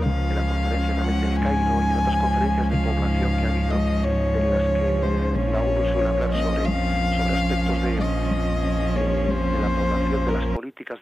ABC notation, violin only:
X:1
M:4/4
L:1/8
Q:1/4=91
K:Db
V:1 name="Violin"
f3 g a4 | f3 e d3 c | d3 e f4 | e3 d c3 B |]